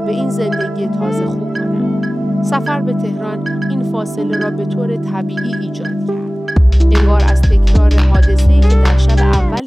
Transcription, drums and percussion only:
0.52 claves
0.61 claves
1.55 claves
2.03 claves
2.66 claves
3.46 claves
3.62 claves
4.33 claves
4.41 claves
5.37 claves
5.53 claves
5.85 claves
6.48 claves
6.56 kick
6.72 closed hi-hat
6.80 cabasa
6.96 clap, closed hi-hat
7.20 closed hi-hat
7.28 cabasa, claves
7.43 kick, closed hi-hat, claves
7.67 closed hi-hat
7.75 kick, cabasa
7.91 closed hi-hat
7.99 clap
8.15 kick, claves
8.23 cabasa, claves
8.39 closed hi-hat
8.62 closed hi-hat
8.70 cabasa
8.86 clap, closed hi-hat
9.09 closed hi-hat
9.17 cabasa, claves
9.33 kick, closed hi-hat

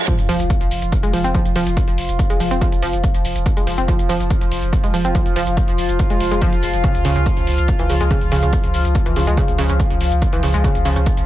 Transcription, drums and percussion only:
0.08 kick, closed hi-hat
0.19 closed hi-hat
0.29 open hi-hat
0.40 closed hi-hat
0.50 kick, closed hi-hat
0.61 closed hi-hat
0.71 open hi-hat
0.82 closed hi-hat
0.92 kick, closed hi-hat
1.03 closed hi-hat
1.13 open hi-hat
1.24 closed hi-hat
1.35 kick, closed hi-hat
1.45 closed hi-hat
1.56 open hi-hat
1.67 closed hi-hat
1.77 kick, closed hi-hat
1.88 closed hi-hat
1.98 open hi-hat
2.09 closed hi-hat
2.19 kick, closed hi-hat
2.30 closed hi-hat
2.40 open hi-hat
2.51 closed hi-hat
2.61 kick, closed hi-hat
2.72 closed hi-hat
2.82 open hi-hat
2.93 closed hi-hat
3.04 kick, closed hi-hat
3.15 closed hi-hat
3.25 open hi-hat
3.36 closed hi-hat
3.46 kick, closed hi-hat
3.57 closed hi-hat
3.67 open hi-hat
3.78 closed hi-hat
3.88 kick, closed hi-hat
3.99 closed hi-hat
4.09 open hi-hat
4.20 closed hi-hat
4.30 kick, closed hi-hat
4.41 closed hi-hat
4.52 open hi-hat
4.63 closed hi-hat
4.73 kick, closed hi-hat
4.84 closed hi-hat
4.94 open hi-hat
5.05 closed hi-hat
5.15 kick, closed hi-hat
5.26 closed hi-hat
5.36 open hi-hat
5.47 closed hi-hat
5.57 kick, closed hi-hat
5.68 closed hi-hat
5.78 open hi-hat
5.89 closed hi-hat
5.99 kick, closed hi-hat
6.10 closed hi-hat
6.20 open hi-hat
6.31 closed hi-hat
6.42 kick, closed hi-hat
6.52 closed hi-hat
6.63 open hi-hat
6.74 closed hi-hat
6.84 kick, closed hi-hat
6.95 closed hi-hat
7.05 open hi-hat
7.16 closed hi-hat
7.26 kick, closed hi-hat
7.37 closed hi-hat
7.47 open hi-hat
7.58 closed hi-hat
7.68 kick, closed hi-hat
7.79 closed hi-hat
7.89 open hi-hat
8.00 closed hi-hat
8.11 kick, closed hi-hat
8.21 closed hi-hat
8.32 open hi-hat
8.43 closed hi-hat
8.53 kick, closed hi-hat
8.64 closed hi-hat
8.74 open hi-hat
8.85 closed hi-hat
8.95 kick, closed hi-hat
9.06 closed hi-hat
9.16 open hi-hat
9.27 closed hi-hat
9.37 kick, closed hi-hat
9.48 closed hi-hat
9.58 open hi-hat
9.69 closed hi-hat
9.80 kick, closed hi-hat
9.91 closed hi-hat
10.01 open hi-hat
10.12 closed hi-hat
10.22 kick, closed hi-hat
10.33 closed hi-hat
10.43 open hi-hat
10.54 closed hi-hat
10.64 kick, closed hi-hat
10.75 closed hi-hat
10.85 open hi-hat
10.96 closed hi-hat
11.06 kick, closed hi-hat
11.17 closed hi-hat

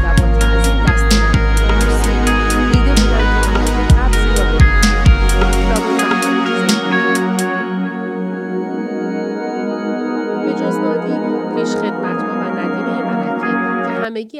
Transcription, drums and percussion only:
0.18 kick, closed hi-hat
0.41 closed hi-hat
0.64 closed hi-hat
0.88 kick
1.11 snare, closed hi-hat
1.34 kick
1.57 closed hi-hat
1.69 cross-stick
1.81 closed hi-hat
2.04 closed hi-hat
2.27 closed hi-hat
2.50 closed hi-hat
2.74 kick
2.97 snare, closed hi-hat
3.43 closed hi-hat
3.55 cross-stick
3.67 closed hi-hat
3.90 kick, closed hi-hat
4.13 closed hi-hat
4.36 closed hi-hat
4.60 kick
4.83 snare, closed hi-hat
5.06 kick
5.29 closed hi-hat
5.41 cross-stick
5.53 closed hi-hat
5.76 closed hi-hat
5.99 closed hi-hat
6.11 cross-stick
6.22 closed hi-hat
6.69 snare, closed hi-hat
7.15 closed hi-hat
7.39 closed hi-hat

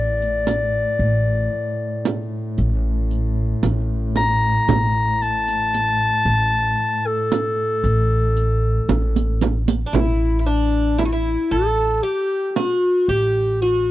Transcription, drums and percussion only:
0.22 riq
0.47 riq, frame drum
2.05 riq, frame drum
2.58 riq
3.11 riq
3.63 riq, frame drum
4.16 frame drum
4.69 riq, frame drum
5.22 riq
5.48 riq
5.74 riq
7.32 riq, frame drum
7.84 riq
8.37 riq
8.89 riq, frame drum
9.16 riq
9.41 riq, frame drum
9.68 riq
9.94 frame drum
10.99 frame drum
12.56 frame drum

